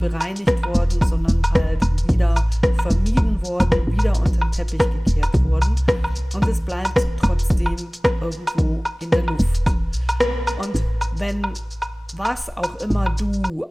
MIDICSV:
0, 0, Header, 1, 3, 480
1, 0, Start_track
1, 0, Key_signature, 0, "minor"
1, 0, Tempo, 540541
1, 1860, Time_signature, 4, 2, 24, 8
1, 11988, End_track
2, 0, Start_track
2, 0, Title_t, "FM bass"
2, 0, Program_c, 0, 39
2, 662, Note_on_c, 0, 28, 81
2, 1105, Note_off_c, 0, 28, 0
2, 1138, Note_on_c, 0, 28, 89
2, 1371, Note_off_c, 0, 28, 0
2, 1376, Note_on_c, 0, 28, 97
2, 1573, Note_off_c, 0, 28, 0
2, 1615, Note_on_c, 0, 28, 95
2, 1812, Note_off_c, 0, 28, 0
2, 1857, Note_on_c, 0, 33, 96
2, 2542, Note_off_c, 0, 33, 0
2, 2578, Note_on_c, 0, 28, 82
2, 3023, Note_off_c, 0, 28, 0
2, 3197, Note_on_c, 0, 28, 100
2, 3375, Note_off_c, 0, 28, 0
2, 3438, Note_on_c, 0, 33, 88
2, 4463, Note_off_c, 0, 33, 0
2, 4498, Note_on_c, 0, 28, 82
2, 4694, Note_off_c, 0, 28, 0
2, 4740, Note_on_c, 0, 36, 91
2, 6383, Note_off_c, 0, 36, 0
2, 6423, Note_on_c, 0, 28, 85
2, 6865, Note_off_c, 0, 28, 0
2, 8341, Note_on_c, 0, 28, 84
2, 8824, Note_on_c, 0, 35, 87
2, 8837, Note_off_c, 0, 28, 0
2, 9391, Note_off_c, 0, 35, 0
2, 9539, Note_on_c, 0, 33, 85
2, 11439, Note_off_c, 0, 33, 0
2, 11457, Note_on_c, 0, 33, 85
2, 11988, Note_off_c, 0, 33, 0
2, 11988, End_track
3, 0, Start_track
3, 0, Title_t, "Drums"
3, 181, Note_on_c, 9, 77, 78
3, 182, Note_on_c, 9, 82, 81
3, 270, Note_off_c, 9, 77, 0
3, 270, Note_off_c, 9, 82, 0
3, 320, Note_on_c, 9, 46, 52
3, 320, Note_on_c, 9, 82, 45
3, 408, Note_off_c, 9, 46, 0
3, 409, Note_off_c, 9, 82, 0
3, 416, Note_on_c, 9, 36, 101
3, 423, Note_on_c, 9, 37, 96
3, 423, Note_on_c, 9, 46, 41
3, 423, Note_on_c, 9, 82, 34
3, 505, Note_off_c, 9, 36, 0
3, 511, Note_off_c, 9, 37, 0
3, 511, Note_off_c, 9, 46, 0
3, 512, Note_off_c, 9, 82, 0
3, 561, Note_on_c, 9, 77, 74
3, 650, Note_off_c, 9, 77, 0
3, 660, Note_on_c, 9, 82, 82
3, 749, Note_off_c, 9, 82, 0
3, 801, Note_on_c, 9, 46, 52
3, 801, Note_on_c, 9, 82, 47
3, 889, Note_off_c, 9, 46, 0
3, 890, Note_off_c, 9, 82, 0
3, 897, Note_on_c, 9, 36, 111
3, 903, Note_on_c, 9, 46, 42
3, 903, Note_on_c, 9, 77, 76
3, 904, Note_on_c, 9, 82, 36
3, 986, Note_off_c, 9, 36, 0
3, 992, Note_off_c, 9, 46, 0
3, 992, Note_off_c, 9, 77, 0
3, 993, Note_off_c, 9, 82, 0
3, 1140, Note_on_c, 9, 82, 81
3, 1229, Note_off_c, 9, 82, 0
3, 1277, Note_on_c, 9, 46, 54
3, 1277, Note_on_c, 9, 77, 81
3, 1278, Note_on_c, 9, 82, 47
3, 1366, Note_off_c, 9, 46, 0
3, 1366, Note_off_c, 9, 77, 0
3, 1367, Note_off_c, 9, 82, 0
3, 1377, Note_on_c, 9, 36, 99
3, 1380, Note_on_c, 9, 37, 94
3, 1380, Note_on_c, 9, 46, 43
3, 1381, Note_on_c, 9, 82, 36
3, 1466, Note_off_c, 9, 36, 0
3, 1469, Note_off_c, 9, 37, 0
3, 1469, Note_off_c, 9, 46, 0
3, 1469, Note_off_c, 9, 82, 0
3, 1616, Note_on_c, 9, 77, 72
3, 1617, Note_on_c, 9, 82, 74
3, 1705, Note_off_c, 9, 77, 0
3, 1706, Note_off_c, 9, 82, 0
3, 1759, Note_on_c, 9, 46, 56
3, 1759, Note_on_c, 9, 82, 46
3, 1848, Note_off_c, 9, 46, 0
3, 1848, Note_off_c, 9, 82, 0
3, 1857, Note_on_c, 9, 36, 105
3, 1857, Note_on_c, 9, 46, 41
3, 1858, Note_on_c, 9, 82, 31
3, 1946, Note_off_c, 9, 36, 0
3, 1946, Note_off_c, 9, 46, 0
3, 1946, Note_off_c, 9, 82, 0
3, 2099, Note_on_c, 9, 77, 82
3, 2100, Note_on_c, 9, 82, 83
3, 2188, Note_off_c, 9, 77, 0
3, 2188, Note_off_c, 9, 82, 0
3, 2237, Note_on_c, 9, 46, 50
3, 2238, Note_on_c, 9, 82, 43
3, 2326, Note_off_c, 9, 46, 0
3, 2326, Note_off_c, 9, 82, 0
3, 2338, Note_on_c, 9, 36, 104
3, 2339, Note_on_c, 9, 37, 93
3, 2339, Note_on_c, 9, 46, 41
3, 2340, Note_on_c, 9, 82, 32
3, 2426, Note_off_c, 9, 36, 0
3, 2428, Note_off_c, 9, 37, 0
3, 2428, Note_off_c, 9, 46, 0
3, 2429, Note_off_c, 9, 82, 0
3, 2477, Note_on_c, 9, 77, 78
3, 2566, Note_off_c, 9, 77, 0
3, 2579, Note_on_c, 9, 82, 80
3, 2668, Note_off_c, 9, 82, 0
3, 2720, Note_on_c, 9, 46, 55
3, 2720, Note_on_c, 9, 82, 45
3, 2809, Note_off_c, 9, 46, 0
3, 2809, Note_off_c, 9, 82, 0
3, 2818, Note_on_c, 9, 46, 46
3, 2818, Note_on_c, 9, 77, 79
3, 2819, Note_on_c, 9, 36, 110
3, 2819, Note_on_c, 9, 82, 34
3, 2907, Note_off_c, 9, 36, 0
3, 2907, Note_off_c, 9, 46, 0
3, 2907, Note_off_c, 9, 77, 0
3, 2908, Note_off_c, 9, 82, 0
3, 3060, Note_on_c, 9, 82, 73
3, 3149, Note_off_c, 9, 82, 0
3, 3197, Note_on_c, 9, 46, 55
3, 3197, Note_on_c, 9, 77, 79
3, 3198, Note_on_c, 9, 82, 45
3, 3286, Note_off_c, 9, 46, 0
3, 3286, Note_off_c, 9, 77, 0
3, 3286, Note_off_c, 9, 82, 0
3, 3299, Note_on_c, 9, 36, 103
3, 3301, Note_on_c, 9, 37, 96
3, 3301, Note_on_c, 9, 46, 44
3, 3301, Note_on_c, 9, 82, 36
3, 3388, Note_off_c, 9, 36, 0
3, 3389, Note_off_c, 9, 37, 0
3, 3389, Note_off_c, 9, 46, 0
3, 3390, Note_off_c, 9, 82, 0
3, 3541, Note_on_c, 9, 77, 73
3, 3542, Note_on_c, 9, 82, 73
3, 3630, Note_off_c, 9, 77, 0
3, 3631, Note_off_c, 9, 82, 0
3, 3680, Note_on_c, 9, 46, 55
3, 3681, Note_on_c, 9, 82, 47
3, 3769, Note_off_c, 9, 46, 0
3, 3770, Note_off_c, 9, 82, 0
3, 3779, Note_on_c, 9, 36, 102
3, 3784, Note_on_c, 9, 46, 42
3, 3784, Note_on_c, 9, 82, 33
3, 3868, Note_off_c, 9, 36, 0
3, 3873, Note_off_c, 9, 46, 0
3, 3873, Note_off_c, 9, 82, 0
3, 3921, Note_on_c, 9, 77, 86
3, 4010, Note_off_c, 9, 77, 0
3, 4024, Note_on_c, 9, 82, 81
3, 4113, Note_off_c, 9, 82, 0
3, 4159, Note_on_c, 9, 46, 52
3, 4160, Note_on_c, 9, 82, 41
3, 4248, Note_off_c, 9, 46, 0
3, 4248, Note_off_c, 9, 82, 0
3, 4260, Note_on_c, 9, 36, 97
3, 4263, Note_on_c, 9, 37, 93
3, 4263, Note_on_c, 9, 46, 41
3, 4263, Note_on_c, 9, 77, 80
3, 4264, Note_on_c, 9, 82, 30
3, 4349, Note_off_c, 9, 36, 0
3, 4352, Note_off_c, 9, 37, 0
3, 4352, Note_off_c, 9, 46, 0
3, 4352, Note_off_c, 9, 77, 0
3, 4353, Note_off_c, 9, 82, 0
3, 4505, Note_on_c, 9, 82, 80
3, 4594, Note_off_c, 9, 82, 0
3, 4643, Note_on_c, 9, 46, 54
3, 4643, Note_on_c, 9, 77, 81
3, 4644, Note_on_c, 9, 82, 42
3, 4732, Note_off_c, 9, 46, 0
3, 4732, Note_off_c, 9, 77, 0
3, 4732, Note_off_c, 9, 82, 0
3, 4741, Note_on_c, 9, 36, 100
3, 4744, Note_on_c, 9, 46, 49
3, 4745, Note_on_c, 9, 82, 33
3, 4830, Note_off_c, 9, 36, 0
3, 4833, Note_off_c, 9, 46, 0
3, 4833, Note_off_c, 9, 82, 0
3, 4986, Note_on_c, 9, 77, 85
3, 4987, Note_on_c, 9, 82, 76
3, 5075, Note_off_c, 9, 77, 0
3, 5076, Note_off_c, 9, 82, 0
3, 5123, Note_on_c, 9, 46, 57
3, 5124, Note_on_c, 9, 82, 42
3, 5212, Note_off_c, 9, 46, 0
3, 5213, Note_off_c, 9, 82, 0
3, 5221, Note_on_c, 9, 36, 96
3, 5225, Note_on_c, 9, 37, 104
3, 5225, Note_on_c, 9, 46, 47
3, 5226, Note_on_c, 9, 82, 33
3, 5310, Note_off_c, 9, 36, 0
3, 5314, Note_off_c, 9, 37, 0
3, 5314, Note_off_c, 9, 46, 0
3, 5315, Note_off_c, 9, 82, 0
3, 5364, Note_on_c, 9, 77, 80
3, 5453, Note_off_c, 9, 77, 0
3, 5466, Note_on_c, 9, 82, 78
3, 5555, Note_off_c, 9, 82, 0
3, 5604, Note_on_c, 9, 46, 57
3, 5604, Note_on_c, 9, 82, 44
3, 5693, Note_off_c, 9, 46, 0
3, 5693, Note_off_c, 9, 82, 0
3, 5702, Note_on_c, 9, 36, 100
3, 5707, Note_on_c, 9, 46, 44
3, 5707, Note_on_c, 9, 77, 80
3, 5708, Note_on_c, 9, 82, 33
3, 5790, Note_off_c, 9, 36, 0
3, 5796, Note_off_c, 9, 46, 0
3, 5796, Note_off_c, 9, 77, 0
3, 5796, Note_off_c, 9, 82, 0
3, 5945, Note_on_c, 9, 82, 73
3, 6034, Note_off_c, 9, 82, 0
3, 6084, Note_on_c, 9, 46, 55
3, 6084, Note_on_c, 9, 77, 77
3, 6084, Note_on_c, 9, 82, 42
3, 6173, Note_off_c, 9, 46, 0
3, 6173, Note_off_c, 9, 77, 0
3, 6173, Note_off_c, 9, 82, 0
3, 6181, Note_on_c, 9, 36, 96
3, 6184, Note_on_c, 9, 37, 100
3, 6184, Note_on_c, 9, 46, 46
3, 6185, Note_on_c, 9, 82, 31
3, 6270, Note_off_c, 9, 36, 0
3, 6273, Note_off_c, 9, 37, 0
3, 6273, Note_off_c, 9, 46, 0
3, 6274, Note_off_c, 9, 82, 0
3, 6424, Note_on_c, 9, 77, 85
3, 6425, Note_on_c, 9, 82, 76
3, 6513, Note_off_c, 9, 77, 0
3, 6513, Note_off_c, 9, 82, 0
3, 6563, Note_on_c, 9, 46, 58
3, 6564, Note_on_c, 9, 82, 42
3, 6652, Note_off_c, 9, 46, 0
3, 6653, Note_off_c, 9, 82, 0
3, 6662, Note_on_c, 9, 36, 104
3, 6663, Note_on_c, 9, 46, 48
3, 6664, Note_on_c, 9, 82, 33
3, 6750, Note_off_c, 9, 36, 0
3, 6752, Note_off_c, 9, 46, 0
3, 6753, Note_off_c, 9, 82, 0
3, 6801, Note_on_c, 9, 77, 80
3, 6890, Note_off_c, 9, 77, 0
3, 6905, Note_on_c, 9, 82, 73
3, 6994, Note_off_c, 9, 82, 0
3, 7044, Note_on_c, 9, 46, 57
3, 7045, Note_on_c, 9, 82, 45
3, 7133, Note_off_c, 9, 46, 0
3, 7134, Note_off_c, 9, 82, 0
3, 7141, Note_on_c, 9, 36, 99
3, 7144, Note_on_c, 9, 37, 102
3, 7144, Note_on_c, 9, 46, 44
3, 7144, Note_on_c, 9, 77, 88
3, 7144, Note_on_c, 9, 82, 31
3, 7230, Note_off_c, 9, 36, 0
3, 7232, Note_off_c, 9, 37, 0
3, 7232, Note_off_c, 9, 46, 0
3, 7232, Note_off_c, 9, 77, 0
3, 7233, Note_off_c, 9, 82, 0
3, 7384, Note_on_c, 9, 82, 76
3, 7473, Note_off_c, 9, 82, 0
3, 7523, Note_on_c, 9, 46, 63
3, 7523, Note_on_c, 9, 77, 83
3, 7524, Note_on_c, 9, 82, 45
3, 7612, Note_off_c, 9, 46, 0
3, 7612, Note_off_c, 9, 77, 0
3, 7612, Note_off_c, 9, 82, 0
3, 7620, Note_on_c, 9, 36, 100
3, 7624, Note_on_c, 9, 46, 48
3, 7624, Note_on_c, 9, 82, 31
3, 7709, Note_off_c, 9, 36, 0
3, 7712, Note_off_c, 9, 46, 0
3, 7713, Note_off_c, 9, 82, 0
3, 7861, Note_on_c, 9, 77, 91
3, 7861, Note_on_c, 9, 82, 77
3, 7950, Note_off_c, 9, 77, 0
3, 7950, Note_off_c, 9, 82, 0
3, 7999, Note_on_c, 9, 46, 55
3, 7999, Note_on_c, 9, 82, 44
3, 8087, Note_off_c, 9, 46, 0
3, 8088, Note_off_c, 9, 82, 0
3, 8100, Note_on_c, 9, 36, 103
3, 8101, Note_on_c, 9, 37, 102
3, 8101, Note_on_c, 9, 46, 44
3, 8102, Note_on_c, 9, 82, 31
3, 8189, Note_off_c, 9, 36, 0
3, 8190, Note_off_c, 9, 37, 0
3, 8190, Note_off_c, 9, 46, 0
3, 8191, Note_off_c, 9, 82, 0
3, 8238, Note_on_c, 9, 77, 85
3, 8327, Note_off_c, 9, 77, 0
3, 8339, Note_on_c, 9, 82, 75
3, 8428, Note_off_c, 9, 82, 0
3, 8476, Note_on_c, 9, 46, 56
3, 8477, Note_on_c, 9, 82, 45
3, 8565, Note_off_c, 9, 46, 0
3, 8566, Note_off_c, 9, 82, 0
3, 8580, Note_on_c, 9, 36, 102
3, 8581, Note_on_c, 9, 46, 51
3, 8581, Note_on_c, 9, 77, 87
3, 8581, Note_on_c, 9, 82, 35
3, 8669, Note_off_c, 9, 36, 0
3, 8669, Note_off_c, 9, 46, 0
3, 8669, Note_off_c, 9, 77, 0
3, 8670, Note_off_c, 9, 82, 0
3, 8819, Note_on_c, 9, 82, 79
3, 8908, Note_off_c, 9, 82, 0
3, 8958, Note_on_c, 9, 46, 58
3, 8958, Note_on_c, 9, 77, 84
3, 8959, Note_on_c, 9, 82, 42
3, 9047, Note_off_c, 9, 46, 0
3, 9047, Note_off_c, 9, 77, 0
3, 9048, Note_off_c, 9, 82, 0
3, 9061, Note_on_c, 9, 37, 105
3, 9061, Note_on_c, 9, 46, 45
3, 9062, Note_on_c, 9, 82, 31
3, 9150, Note_off_c, 9, 37, 0
3, 9150, Note_off_c, 9, 46, 0
3, 9150, Note_off_c, 9, 82, 0
3, 9299, Note_on_c, 9, 77, 81
3, 9299, Note_on_c, 9, 82, 73
3, 9387, Note_off_c, 9, 77, 0
3, 9388, Note_off_c, 9, 82, 0
3, 9437, Note_on_c, 9, 46, 61
3, 9438, Note_on_c, 9, 82, 45
3, 9526, Note_off_c, 9, 46, 0
3, 9527, Note_off_c, 9, 82, 0
3, 9537, Note_on_c, 9, 82, 27
3, 9626, Note_off_c, 9, 82, 0
3, 9777, Note_on_c, 9, 77, 69
3, 9777, Note_on_c, 9, 82, 66
3, 9866, Note_off_c, 9, 77, 0
3, 9866, Note_off_c, 9, 82, 0
3, 9917, Note_on_c, 9, 82, 36
3, 10006, Note_off_c, 9, 82, 0
3, 10018, Note_on_c, 9, 82, 28
3, 10107, Note_off_c, 9, 82, 0
3, 10155, Note_on_c, 9, 77, 67
3, 10244, Note_off_c, 9, 77, 0
3, 10257, Note_on_c, 9, 82, 66
3, 10346, Note_off_c, 9, 82, 0
3, 10394, Note_on_c, 9, 82, 38
3, 10483, Note_off_c, 9, 82, 0
3, 10494, Note_on_c, 9, 77, 67
3, 10495, Note_on_c, 9, 82, 30
3, 10583, Note_off_c, 9, 77, 0
3, 10583, Note_off_c, 9, 82, 0
3, 10736, Note_on_c, 9, 82, 65
3, 10825, Note_off_c, 9, 82, 0
3, 10878, Note_on_c, 9, 77, 68
3, 10879, Note_on_c, 9, 82, 38
3, 10967, Note_off_c, 9, 77, 0
3, 10968, Note_off_c, 9, 82, 0
3, 10979, Note_on_c, 9, 82, 29
3, 11068, Note_off_c, 9, 82, 0
3, 11218, Note_on_c, 9, 77, 67
3, 11219, Note_on_c, 9, 82, 66
3, 11307, Note_off_c, 9, 77, 0
3, 11308, Note_off_c, 9, 82, 0
3, 11359, Note_on_c, 9, 82, 40
3, 11448, Note_off_c, 9, 82, 0
3, 11460, Note_on_c, 9, 82, 29
3, 11549, Note_off_c, 9, 82, 0
3, 11598, Note_on_c, 9, 77, 65
3, 11687, Note_off_c, 9, 77, 0
3, 11700, Note_on_c, 9, 82, 72
3, 11789, Note_off_c, 9, 82, 0
3, 11840, Note_on_c, 9, 82, 37
3, 11929, Note_off_c, 9, 82, 0
3, 11937, Note_on_c, 9, 77, 59
3, 11938, Note_on_c, 9, 82, 30
3, 11988, Note_off_c, 9, 77, 0
3, 11988, Note_off_c, 9, 82, 0
3, 11988, End_track
0, 0, End_of_file